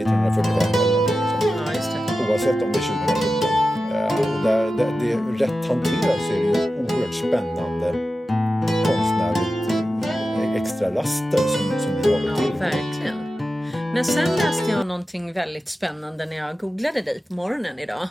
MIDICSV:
0, 0, Header, 1, 3, 480
1, 0, Start_track
1, 0, Key_signature, 0, "minor"
1, 0, Tempo, 672646
1, 36, Time_signature, 4, 2, 24, 8
1, 2916, Tempo, 697674
1, 6756, Tempo, 677201
1, 10411, End_track
2, 0, Start_track
2, 0, Title_t, "Twelve-string acoustic guitar"
2, 0, Program_c, 0, 25
2, 314, Note_on_c, 0, 72, 72
2, 420, Note_off_c, 0, 72, 0
2, 431, Note_on_c, 0, 71, 79
2, 452, Note_off_c, 0, 71, 0
2, 455, Note_on_c, 0, 72, 73
2, 499, Note_off_c, 0, 72, 0
2, 525, Note_on_c, 0, 71, 85
2, 755, Note_off_c, 0, 71, 0
2, 769, Note_on_c, 0, 69, 80
2, 988, Note_off_c, 0, 69, 0
2, 1005, Note_on_c, 0, 65, 76
2, 1179, Note_off_c, 0, 65, 0
2, 1187, Note_on_c, 0, 65, 52
2, 1238, Note_off_c, 0, 65, 0
2, 1244, Note_on_c, 0, 64, 67
2, 1484, Note_on_c, 0, 65, 81
2, 1490, Note_off_c, 0, 64, 0
2, 1954, Note_on_c, 0, 69, 80
2, 1970, Note_off_c, 0, 65, 0
2, 2195, Note_off_c, 0, 69, 0
2, 2198, Note_on_c, 0, 71, 76
2, 2218, Note_off_c, 0, 71, 0
2, 2249, Note_on_c, 0, 72, 61
2, 2290, Note_off_c, 0, 72, 0
2, 2293, Note_on_c, 0, 71, 76
2, 2423, Note_off_c, 0, 71, 0
2, 2437, Note_on_c, 0, 69, 77
2, 2921, Note_off_c, 0, 69, 0
2, 2923, Note_on_c, 0, 65, 63
2, 2964, Note_off_c, 0, 65, 0
2, 2971, Note_on_c, 0, 68, 54
2, 3012, Note_off_c, 0, 68, 0
2, 3015, Note_on_c, 0, 65, 59
2, 3600, Note_off_c, 0, 65, 0
2, 4127, Note_on_c, 0, 69, 71
2, 4240, Note_off_c, 0, 69, 0
2, 4249, Note_on_c, 0, 68, 75
2, 4604, Note_off_c, 0, 68, 0
2, 4607, Note_on_c, 0, 64, 60
2, 4669, Note_off_c, 0, 64, 0
2, 4846, Note_on_c, 0, 68, 68
2, 5543, Note_off_c, 0, 68, 0
2, 6074, Note_on_c, 0, 71, 70
2, 6181, Note_off_c, 0, 71, 0
2, 6191, Note_on_c, 0, 69, 69
2, 6512, Note_off_c, 0, 69, 0
2, 6539, Note_on_c, 0, 65, 65
2, 6774, Note_on_c, 0, 64, 66
2, 6775, Note_off_c, 0, 65, 0
2, 6838, Note_off_c, 0, 64, 0
2, 7012, Note_on_c, 0, 64, 54
2, 7460, Note_off_c, 0, 64, 0
2, 7964, Note_on_c, 0, 72, 82
2, 8084, Note_off_c, 0, 72, 0
2, 8084, Note_on_c, 0, 71, 82
2, 8431, Note_off_c, 0, 71, 0
2, 8433, Note_on_c, 0, 68, 72
2, 8676, Note_on_c, 0, 66, 72
2, 8681, Note_off_c, 0, 68, 0
2, 8740, Note_off_c, 0, 66, 0
2, 8921, Note_on_c, 0, 66, 64
2, 9369, Note_off_c, 0, 66, 0
2, 9885, Note_on_c, 0, 62, 70
2, 10004, Note_off_c, 0, 62, 0
2, 10008, Note_on_c, 0, 64, 75
2, 10086, Note_off_c, 0, 64, 0
2, 10090, Note_on_c, 0, 69, 67
2, 10109, Note_on_c, 0, 68, 90
2, 10118, Note_off_c, 0, 69, 0
2, 10224, Note_off_c, 0, 68, 0
2, 10237, Note_on_c, 0, 69, 80
2, 10411, Note_off_c, 0, 69, 0
2, 10411, End_track
3, 0, Start_track
3, 0, Title_t, "Nylon-string guitar"
3, 0, Program_c, 1, 24
3, 37, Note_on_c, 1, 45, 56
3, 278, Note_on_c, 1, 52, 43
3, 510, Note_off_c, 1, 52, 0
3, 526, Note_on_c, 1, 57, 45
3, 754, Note_off_c, 1, 57, 0
3, 755, Note_on_c, 1, 60, 47
3, 990, Note_off_c, 1, 60, 0
3, 993, Note_on_c, 1, 57, 46
3, 1230, Note_off_c, 1, 57, 0
3, 1238, Note_on_c, 1, 60, 46
3, 1472, Note_off_c, 1, 60, 0
3, 1483, Note_on_c, 1, 57, 47
3, 1713, Note_off_c, 1, 57, 0
3, 1727, Note_on_c, 1, 60, 44
3, 1926, Note_off_c, 1, 45, 0
3, 1951, Note_off_c, 1, 60, 0
3, 1963, Note_on_c, 1, 50, 64
3, 2196, Note_on_c, 1, 57, 49
3, 2425, Note_off_c, 1, 57, 0
3, 2430, Note_off_c, 1, 50, 0
3, 2438, Note_on_c, 1, 50, 45
3, 2669, Note_off_c, 1, 50, 0
3, 2677, Note_on_c, 1, 57, 50
3, 2912, Note_off_c, 1, 57, 0
3, 2919, Note_on_c, 1, 50, 48
3, 3148, Note_off_c, 1, 50, 0
3, 3151, Note_on_c, 1, 57, 46
3, 3381, Note_off_c, 1, 57, 0
3, 3391, Note_on_c, 1, 50, 41
3, 3620, Note_off_c, 1, 50, 0
3, 3637, Note_on_c, 1, 57, 47
3, 3864, Note_off_c, 1, 57, 0
3, 3870, Note_on_c, 1, 52, 56
3, 4108, Note_on_c, 1, 59, 42
3, 4340, Note_off_c, 1, 59, 0
3, 4342, Note_off_c, 1, 52, 0
3, 4350, Note_on_c, 1, 52, 40
3, 4582, Note_off_c, 1, 52, 0
3, 4596, Note_on_c, 1, 59, 45
3, 4826, Note_off_c, 1, 59, 0
3, 4836, Note_on_c, 1, 52, 41
3, 5069, Note_off_c, 1, 52, 0
3, 5077, Note_on_c, 1, 59, 42
3, 5312, Note_off_c, 1, 59, 0
3, 5321, Note_on_c, 1, 52, 40
3, 5556, Note_off_c, 1, 52, 0
3, 5561, Note_on_c, 1, 59, 40
3, 5795, Note_off_c, 1, 59, 0
3, 5806, Note_on_c, 1, 45, 52
3, 6035, Note_on_c, 1, 52, 39
3, 6271, Note_off_c, 1, 52, 0
3, 6282, Note_on_c, 1, 57, 42
3, 6514, Note_off_c, 1, 57, 0
3, 6517, Note_on_c, 1, 60, 46
3, 6749, Note_off_c, 1, 60, 0
3, 6762, Note_on_c, 1, 57, 46
3, 6996, Note_off_c, 1, 57, 0
3, 7002, Note_on_c, 1, 60, 46
3, 7236, Note_off_c, 1, 60, 0
3, 7243, Note_on_c, 1, 57, 41
3, 7476, Note_off_c, 1, 57, 0
3, 7479, Note_on_c, 1, 60, 43
3, 7696, Note_off_c, 1, 45, 0
3, 7713, Note_off_c, 1, 60, 0
3, 7728, Note_on_c, 1, 50, 59
3, 7965, Note_on_c, 1, 57, 46
3, 8196, Note_off_c, 1, 57, 0
3, 8199, Note_on_c, 1, 60, 49
3, 8432, Note_off_c, 1, 60, 0
3, 8437, Note_on_c, 1, 57, 50
3, 8669, Note_off_c, 1, 57, 0
3, 8676, Note_on_c, 1, 60, 49
3, 8906, Note_off_c, 1, 60, 0
3, 8909, Note_off_c, 1, 50, 0
3, 8917, Note_on_c, 1, 50, 48
3, 9148, Note_off_c, 1, 50, 0
3, 9160, Note_on_c, 1, 57, 49
3, 9390, Note_off_c, 1, 57, 0
3, 9395, Note_on_c, 1, 50, 49
3, 9628, Note_off_c, 1, 50, 0
3, 9636, Note_on_c, 1, 52, 62
3, 9882, Note_on_c, 1, 59, 50
3, 10112, Note_off_c, 1, 59, 0
3, 10120, Note_off_c, 1, 52, 0
3, 10128, Note_on_c, 1, 52, 47
3, 10357, Note_off_c, 1, 52, 0
3, 10363, Note_on_c, 1, 59, 50
3, 10411, Note_off_c, 1, 59, 0
3, 10411, End_track
0, 0, End_of_file